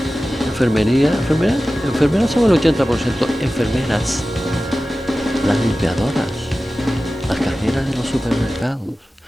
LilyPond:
<<
  \new Staff \with { instrumentName = "Ambient pad" } { \time 4/4 \key ees \phrygian \tempo 4 = 167 r4. <ees' ges' bes' des''>2~ <ees' ges' bes' des''>8 | r1 | r4. <ees' ges' bes' des''>2~ <ees' ges' bes' des''>8 | r1 |
r4. <ees' ges' bes' des''>2~ <ees' ges' bes' des''>8 | r1 | }
  \new Staff \with { instrumentName = "Detuned saw bass" } { \clef bass \time 4/4 \key ees \phrygian ees,,2~ ees,,8. bes,,4~ bes,,16~ | bes,,8. fes,,4.~ fes,,16 bes,,4 ees,,8 | ees,,2~ ees,,8. bes,,4~ bes,,16~ | bes,,8. fes,,2 aes,,8. fes,,8 |
ees,,2~ ees,,8. bes,,4~ bes,,16~ | bes,,8. fes,,4.~ fes,,16 bes,,4 ees,,8 | }
  \new DrumStaff \with { instrumentName = "Drums" } \drummode { \time 4/4 <hho bd>16 sn16 <hho bd>16 sn16 <hho sn>8 hho8 <hho bd>16 sn16 hho16 sn16 <hho sn>16 bd16 <hho sn>8 | <hho bd>16 sn16 <hho sn>16 bd16 <hho sn>16 <hho sn>16 bd16 <hho sn>16 hho16 sn16 hho16 hh16 <hho sn>16 bd16 <hho sn>8 | <hho bd>16 sn16 <hho bd>16 sn16 <hho sn>8 <hho bd>16 sn16 <hho bd>16 <hho bd>16 sn16 <hho bd>16 <hho bd>16 sn16 <hho bd>8 | <hho bd>16 sn16 <hho bd>16 hh16 <hho sn>8 <hho sn>8 <hho sn>16 <hho sn>16 <hho sn>16 <hho sn>16 <hho sn>32 <hho sn>32 <hho sn>16 <hho sn>16 bd16 |
<hho bd>16 sn16 <hho bd>16 sn16 <hho sn>8 hho8 <hho bd>16 sn16 hho16 sn16 <hho sn>16 bd16 <hho sn>8 | <hho bd>16 sn16 <hho sn>16 bd16 <hho sn>16 <hho sn>16 bd16 <hho sn>16 hho16 sn16 hho16 hh16 <hho sn>16 bd16 <hho sn>8 | }
>>